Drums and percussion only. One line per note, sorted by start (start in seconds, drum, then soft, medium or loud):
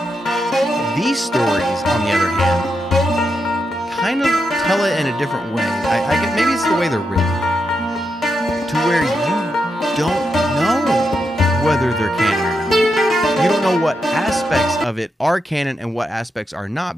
0.25 tabla na medium
0.52 tabla te medium
0.79 tabla tin medium
1.05 tabla na medium
1.32 tabla na medium
1.58 tabla ke soft
1.85 tabla na medium
1.85 tabla ge medium
2.12 tabla te soft
2.38 tabla na medium
2.38 tabla ge medium
2.65 tabla te medium
2.91 tabla tin medium
2.91 tabla ge medium
3.18 tabla na medium
3.45 tabla na medium
3.72 tabla na soft
3.98 tabla na medium
4.25 tabla ke soft
4.38 tabla te medium
4.51 tabla na medium
4.77 tabla te medium
5.04 tabla tin medium
5.31 tabla na medium
5.58 tabla na medium
5.84 tabla ke medium
6.11 tabla na medium
6.11 tabla ge medium
6.37 tabla te soft
6.63 tabla na medium
6.90 tabla te medium
7.16 tabla tin medium
7.16 tabla ge medium
7.42 tabla na medium
7.69 tabla na medium
7.95 tabla na medium
8.22 tabla na medium
8.49 tabla ke medium
8.62 tabla te medium
8.75 tabla na medium
9.01 tabla ke medium
9.15 tabla te medium
9.27 tabla tin medium
9.54 tabla na medium
9.81 tabla te medium
9.94 tabla te medium
10.08 tabla ke medium
10.21 tabla te medium
10.34 tabla na medium
10.34 tabla ge medium
10.60 tabla te soft
10.87 tabla te medium
11.00 tabla te medium
11.13 tabla ke medium
11.26 tabla te medium
11.40 tabla tin loud
11.40 tabla ge medium
11.66 tabla na medium
11.92 tabla na medium
12.18 tabla na medium
12.44 tabla na medium
12.71 tabla ke medium
12.83 tabla te medium
12.97 tabla na medium
13.23 tabla ke medium
13.36 tabla te medium
13.50 tabla tin medium
13.76 tabla na medium
14.02 tabla te medium
14.15 tabla te medium
14.28 tabla ke medium
14.41 tabla te medium
14.54 tabla na medium
14.54 tabla ge medium
14.80 tabla te medium